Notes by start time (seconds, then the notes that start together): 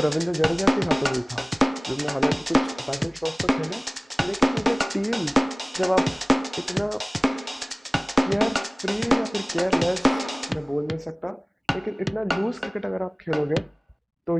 0.12 closed hi-hat, maracas
0.20 maracas
0.34 closed hi-hat, maracas
0.44 kick, cross-stick, open hi-hat
0.58 closed hi-hat, maracas
0.67 snare, maracas
0.82 kick, closed hi-hat, maracas
0.91 snare, open hi-hat
1.05 cross-stick, closed hi-hat, maracas
1.14 maracas
1.30 maracas
1.38 cross-stick, open hi-hat
1.52 kick, closed hi-hat, maracas
1.61 snare, maracas
1.76 closed hi-hat, maracas
1.85 open hi-hat
1.99 open hi-hat, maracas
2.08 cross-stick, maracas
2.23 snare, closed hi-hat, maracas
2.32 kick, open hi-hat
2.46 closed hi-hat, maracas
2.54 snare, maracas
2.68 closed hi-hat, maracas
2.78 open hi-hat
2.93 closed hi-hat, maracas
3.02 kick, maracas
3.16 maracas
3.25 open hi-hat
3.40 kick, closed hi-hat, maracas
3.49 snare, maracas
3.63 closed hi-hat, maracas
3.72 open hi-hat
3.87 closed hi-hat, maracas
3.96 maracas
4.10 closed hi-hat, maracas
4.19 kick, cross-stick, open hi-hat
4.34 closed hi-hat, maracas
4.42 snare, maracas
4.57 kick, closed hi-hat, maracas
4.66 snare, open hi-hat
4.80 cross-stick, closed hi-hat, maracas
4.90 maracas
5.04 maracas
5.13 cross-stick, open hi-hat
5.27 closed hi-hat, maracas
5.36 snare, maracas
5.51 closed hi-hat, maracas
5.60 open hi-hat
5.74 open hi-hat, maracas
5.83 cross-stick, maracas
5.97 snare, closed hi-hat, maracas
6.07 kick, open hi-hat
6.21 closed hi-hat, maracas
6.30 snare, maracas
6.45 closed hi-hat, maracas
6.53 open hi-hat
6.68 closed hi-hat, maracas
6.77 kick, maracas
6.91 maracas
7.00 open hi-hat
7.15 kick, closed hi-hat, maracas
7.23 snare, maracas
7.38 closed hi-hat, maracas
7.47 open hi-hat
7.62 closed hi-hat, maracas
7.71 maracas
7.85 closed hi-hat, maracas
7.94 kick, cross-stick, open hi-hat
8.09 closed hi-hat, maracas
8.17 snare, maracas
8.32 kick, closed hi-hat, maracas
8.41 snare, open hi-hat
8.56 cross-stick, closed hi-hat, maracas
8.64 maracas
8.79 maracas
8.88 cross-stick, open hi-hat
9.02 kick, closed hi-hat, maracas
9.11 snare, maracas
9.25 closed hi-hat, maracas
9.35 open hi-hat
9.49 open hi-hat, maracas
9.58 cross-stick, maracas
9.72 snare, closed hi-hat, maracas
9.81 kick, open hi-hat
9.96 closed hi-hat, maracas
10.04 snare, maracas
10.20 closed hi-hat, maracas
10.29 open hi-hat
10.43 closed hi-hat, maracas
10.52 kick
10.90 kick
11.69 kick, cross-stick
12.07 kick
12.30 cross-stick
12.63 cross-stick
13.33 cross-stick
13.56 kick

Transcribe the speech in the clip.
रविंद्र जडेजा के हाथों में ही था जिसने हालाँकि कुछ अटैकिंग शॉट्स तो खेले, लेकिन एज ए टीम जब आप इतना केयर फ्री या फिर केयरलेस मैं बोल नहीं सकता, लेकिन इतना लूज क्रिकेट अगर आप खेलोगे तो